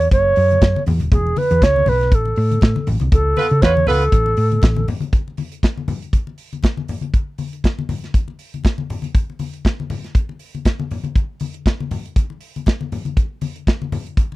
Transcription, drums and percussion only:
0.01 closed hi-hat
0.11 kick, closed hi-hat, muted conga
0.36 open hi-hat
0.51 closed hi-hat, high conga
0.61 kick, snare, closed hi-hat, muted conga
0.76 muted conga, high conga
0.86 open hi-hat, low conga
1.00 closed hi-hat, high conga
1.12 kick, closed hi-hat, muted conga, low conga
1.27 muted conga
1.36 open hi-hat, high conga
1.51 closed hi-hat
1.62 kick, snare, closed hi-hat
1.76 high conga
1.86 open hi-hat, high conga, low conga
2.01 snare, closed hi-hat
2.12 kick, closed hi-hat, muted conga
2.25 muted conga
2.36 open hi-hat
2.51 closed hi-hat, high conga
2.61 kick, snare, closed hi-hat, muted conga
2.76 muted conga, high conga
2.87 open hi-hat, low conga
3.00 closed hi-hat, high conga
3.12 kick, closed hi-hat, muted conga, low conga
3.36 open hi-hat, high conga
3.51 closed hi-hat
3.62 kick, snare, closed hi-hat
3.77 muted conga, high conga
3.87 open hi-hat, high conga, low conga
4.01 closed hi-hat
4.12 kick, closed hi-hat
4.26 muted conga
4.37 open hi-hat
4.52 closed hi-hat, high conga
4.62 kick, snare, closed hi-hat, muted conga
4.76 muted conga, high conga
4.88 open hi-hat, low conga
5.01 closed hi-hat, high conga
5.13 kick, closed hi-hat, muted conga
5.28 muted conga
5.37 open hi-hat, high conga
5.52 closed hi-hat
5.63 kick, snare, closed hi-hat, muted conga
5.77 muted conga, high conga
5.88 open hi-hat, high conga, low conga
6.02 closed hi-hat
6.13 kick, closed hi-hat, muted conga
6.27 muted conga
6.38 open hi-hat
6.53 closed hi-hat, high conga
6.63 kick, snare, closed hi-hat, muted conga
6.77 muted conga, high conga
6.88 open hi-hat, low conga
7.01 closed hi-hat, high conga
7.14 kick, closed hi-hat
7.38 open hi-hat, high conga
7.53 closed hi-hat
7.64 kick, snare, closed hi-hat, muted conga
7.79 muted conga, high conga
7.89 open hi-hat, high conga, low conga
8.04 snare, closed hi-hat
8.14 kick, closed hi-hat, muted conga
8.28 muted conga
8.39 open hi-hat
8.54 closed hi-hat, high conga
8.64 kick, snare, closed hi-hat, muted conga
8.78 muted conga, high conga
8.90 open hi-hat, low conga
9.02 closed hi-hat, high conga
9.15 kick, closed hi-hat, muted conga
9.30 muted conga
9.39 open hi-hat, high conga
9.53 closed hi-hat
9.65 kick, snare, closed hi-hat, muted conga
9.80 muted conga, high conga
9.90 open hi-hat, high conga, low conga
10.04 snare, closed hi-hat
10.15 kick, closed hi-hat, muted conga
10.29 muted conga
10.39 open hi-hat
10.54 closed hi-hat, high conga
10.65 kick, snare, closed hi-hat
10.80 muted conga, high conga
10.91 open hi-hat, low conga
11.04 closed hi-hat, high conga
11.15 kick, closed hi-hat, muted conga
11.40 open hi-hat, high conga
11.54 closed hi-hat
11.66 kick, snare, closed hi-hat, muted conga
11.80 high conga
11.91 open hi-hat, high conga, low conga
12.06 closed hi-hat
12.16 kick, closed hi-hat, muted conga
12.30 muted conga
12.41 open hi-hat
12.56 closed hi-hat, high conga
12.66 kick, snare, closed hi-hat, muted conga
12.81 high conga
12.92 open hi-hat, low conga
13.05 closed hi-hat, high conga
13.17 kick, closed hi-hat, muted conga
13.41 open hi-hat, high conga
13.56 closed hi-hat
13.67 kick, snare, closed hi-hat, muted conga
13.82 muted conga, high conga
13.92 open hi-hat, high conga, low conga
14.07 closed hi-hat
14.17 kick, closed hi-hat, muted conga
14.32 muted conga

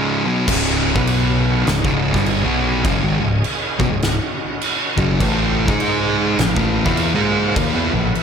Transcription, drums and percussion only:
0.48 kick, crash
0.96 kick
1.07 crash
1.67 snare, crash
1.85 kick
2.14 kick, snare
2.26 crash
2.85 kick, crash
3.44 crash
3.80 kick
4.02 snare, crash
4.61 crash
4.98 kick
5.20 kick, crash
5.68 kick
5.80 crash
6.39 snare, crash
6.57 kick
6.86 kick
6.97 crash
7.56 kick, crash
8.15 crash

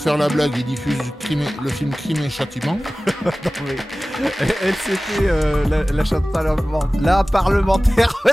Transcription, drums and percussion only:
0.07 kick, high conga
0.19 low conga
0.30 clap, closed hi-hat, cowbell, high conga
0.53 kick, clap
0.66 high conga
0.77 closed hi-hat
0.89 clap, high conga
1.00 kick, cross-stick
1.23 clap, closed hi-hat, high conga
1.46 kick, clap, high conga
1.59 cowbell
1.69 clap, closed hi-hat
1.82 high conga
1.93 kick, clap
2.05 high conga, low conga
2.16 clap, closed hi-hat
2.39 kick, clap, high conga
2.62 kick, clap, closed hi-hat, high conga
2.86 kick, clap, cowbell
2.98 high conga
3.09 clap, closed hi-hat
3.21 high conga, low conga
3.32 kick, clap
3.44 clap
3.55 clap, closed hi-hat, high conga
3.68 clap
3.79 kick, clap, high conga
3.91 clap, low conga
4.02 clap, closed hi-hat
4.14 clap, cowbell, high conga
4.25 kick, clap
4.31 clap
4.37 clap, high conga
4.43 clap
4.49 clap, closed hi-hat
4.55 clap
4.61 clap
4.66 clap
4.72 kick, clap, high conga
4.78 clap
4.84 clap
4.90 clap
4.95 clap, closed hi-hat, high conga
5.01 clap
5.07 clap, low conga
5.13 clap
5.18 kick, crash, cowbell, high woodblock, shaker
5.42 closed hi-hat, shaker
5.54 high woodblock, shaker
5.65 kick, shaker
5.77 low conga, high woodblock
5.88 closed hi-hat, shaker
6.00 cowbell, high conga, high woodblock, shaker
6.11 kick, shaker
6.35 kick, closed hi-hat, high woodblock, shaker
6.41 shaker
6.47 shaker
6.58 kick, cross-stick, high woodblock, shaker
6.81 closed hi-hat, cowbell, high woodblock, shaker
6.93 high conga, low conga, shaker
7.04 kick, shaker
7.16 high woodblock
7.28 closed hi-hat, shaker
7.40 high woodblock, shaker
7.51 kick, shaker
7.63 cowbell, low conga, high woodblock
7.74 closed hi-hat, shaker
7.86 high conga, shaker
7.97 kick, high woodblock, shaker

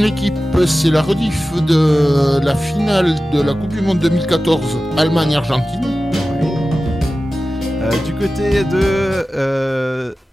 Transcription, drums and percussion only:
6.13 snare
6.41 high tom
6.56 mid tom
6.71 mid tom
6.86 floor tom
7.01 kick, closed hi-hat
7.32 closed hi-hat
7.62 closed hi-hat
7.91 cross-stick, closed hi-hat
8.22 closed hi-hat
8.51 kick, closed hi-hat
8.81 kick, closed hi-hat
9.12 closed hi-hat

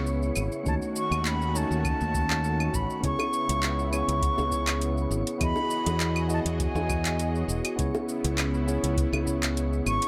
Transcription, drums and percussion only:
0.07 shaker
0.23 shaker
0.36 claves, shaker
0.52 shaker
0.66 kick, shaker
0.82 shaker
0.96 shaker
1.12 claves, shaker
1.25 clap, shaker
1.42 shaker
1.56 shaker
1.72 shaker
1.85 kick, claves, shaker
2.01 shaker
2.14 kick, shaker
2.30 clap, shaker
2.44 shaker
2.60 claves, shaker
2.74 kick, shaker
2.90 shaker
3.03 kick, closed hi-hat, shaker
3.19 high bongo, claves, shaker
3.33 shaker
3.49 closed hi-hat, shaker
3.63 clap, closed hi-hat, shaker
3.79 shaker
3.93 claves, shaker
4.09 closed hi-hat, shaker
4.22 kick, closed hi-hat, shaker
4.38 high bongo, shaker
4.52 kick, shaker
4.67 clap, closed hi-hat, claves, shaker
4.82 closed hi-hat, shaker
4.97 shaker
5.11 shaker
5.27 closed hi-hat, shaker
5.41 kick, closed hi-hat, claves, shaker
5.56 high bongo, shaker
5.70 shaker
5.86 closed hi-hat, high bongo, shaker
6.00 clap, closed hi-hat, shaker
6.16 claves, shaker
6.30 shaker
6.46 closed hi-hat, shaker
6.60 kick, closed hi-hat, shaker
6.76 high bongo, shaker
6.89 kick, claves, shaker
7.05 clap, closed hi-hat, shaker
7.19 closed hi-hat, shaker
7.35 shaker
7.49 shaker
7.65 closed hi-hat, claves, shaker
7.79 kick, closed hi-hat, shaker
7.95 high bongo, shaker
8.09 shaker
8.24 closed hi-hat, shaker
8.38 clap, closed hi-hat, claves, shaker
8.54 shaker
8.68 shaker
8.84 closed hi-hat, shaker
8.97 kick, closed hi-hat, shaker
9.13 high bongo, claves, shaker
9.27 kick, shaker
9.43 clap, closed hi-hat, shaker
9.57 closed hi-hat, shaker
9.73 shaker
9.86 claves, shaker
10.02 closed hi-hat, shaker

